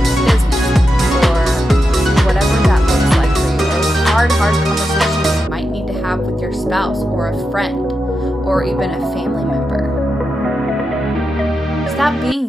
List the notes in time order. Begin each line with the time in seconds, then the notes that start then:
Already playing: B1 C#3 F#3 B3 C#4 F#4 B4 B5
0.05 open hi-hat, ride, tambourine
0.16 B1 C#4 F#4 C#5 C#6, closed hi-hat, tambourine
0.28 kick, clap, closed hi-hat, tambourine
0.40 closed hi-hat, tambourine
0.52 B1 C#4 F#4 G#4 G#5, open hi-hat, ride, tambourine
0.64 closed hi-hat, tambourine
0.76 kick, closed hi-hat, tambourine
0.87 B1 C#4 F#4 B4 B5, closed hi-hat
0.99 C#3 F#3 B3 G#4, open hi-hat, ride, tambourine
1.11 B1 C#4 F#4 C#5 C#6, closed hi-hat, tambourine
1.23 F#4, kick, cross-stick, clap, closed hi-hat, tambourine
1.35 B1 C#4 F#4 B4 B5, closed hi-hat, tambourine
1.46 C#3 F#3 B3 F#4, open hi-hat, ride, tambourine
1.58 closed hi-hat, tambourine
1.69 C#2 C#3 G#3 B3 C#4 E4 G#4 B4 E5 E6, kick, closed hi-hat, tambourine
1.82 closed hi-hat, tambourine
1.94 F#4, open hi-hat, ride, tambourine
2.05 C#2 C#4 E4 G#4 B4 F#5 F#6, closed hi-hat, tambourine
2.17 kick, clap, closed hi-hat, tambourine
2.29 cross-stick, closed hi-hat, tambourine
2.41 C#2 C#4 E4 G#4 B4 D#5 D#6, open hi-hat, ride, tambourine
2.53 tambourine
2.64 F#4, kick, cross-stick, closed hi-hat, tambourine
2.76 C#2 C#4 E4 G#4 B4 E5 E6, closed hi-hat
2.88 C#3 G#3 B3 F#4, open hi-hat, ride, tambourine
3.00 C#2 C#4 E4 G#4 B4 F#5 F#6, closed hi-hat, tambourine
3.12 E4, kick, clap, closed hi-hat, tambourine
3.23 C#2 C#4 E4 G#4 B4 E5 E6, cross-stick, closed hi-hat, tambourine
3.35 C#3 G#3 B3 E4 F#4, open hi-hat, ride, tambourine
3.47 closed hi-hat, tambourine
3.58 D#2 D#3 G3 A#3 G4 A#4 D#5 D#6, closed hi-hat, tambourine
3.71 clap, closed hi-hat, tambourine
3.83 open hi-hat, ride, tambourine
3.94 D#2 G4 A#4 G5 G6, closed hi-hat, tambourine
4.06 clap, closed hi-hat, tambourine
4.18 closed hi-hat, tambourine
4.30 D#2 G4 A#4 C#5 C#6, open hi-hat, ride, tambourine
4.42 closed hi-hat, tambourine
4.54 closed hi-hat, tambourine
4.65 D#2 G4 A#4 D#5 D#6, closed hi-hat, tambourine
4.77 open hi-hat, ride, tambourine
4.89 D#2 G4 A#4 G5 G6, closed hi-hat, tambourine
5.01 D#2 G4 A#4 D#5 E5 D#6, cross-stick, clap, closed hi-hat, tambourine
5.13 closed hi-hat, tambourine
5.24 D#2 G#2 D#3 G3 A#3 G4 A#4 D#5 D#6, open hi-hat, ride, tambourine
5.36 closed hi-hat, tambourine
5.47 G#1 G#2 D#3 G#3 B3 D#4 F#4 G#4 B4 D#5 A#5, crash, downlifter
5.71 D#5
5.95 C#5
6.19 B4
6.42 cross-stick
6.66 G#2 D#3 G#3 B3 G#4 C#5
6.90 D#5
7.01 cross-stick
7.13 D#3 G#3 B3 F#4 C#5
7.36 B1 C#3 F#3 B3 C#4 F#4 B4
7.61 C#5
7.84 B4
8.08 A#4
8.55 C#3 F#3 B3 G#4 B4
8.79 F#5, cross-stick
9.02 C#3 F#3 B3 F#4 E5
9.25 C#2 C#3 G#3 B3 C#4 E4 B4 D#5
9.50 E5
9.73 D#5
9.97 C#5
10.20 cross-stick
10.44 C#3 G#3 B3 F#4 D#5
10.68 E5
10.79 cross-stick
10.91 C#3 G#3 B3 E4 D#5
11.14 D#2 D#3 G3 A#3 D#4 G4
11.39 D#5
11.86 C#5
12.09 reverse cymbal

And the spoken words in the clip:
your business, or whatever that looks like for you, a hard, hard conversation you might need to have with your spouse or a friend or even a family member. Stop being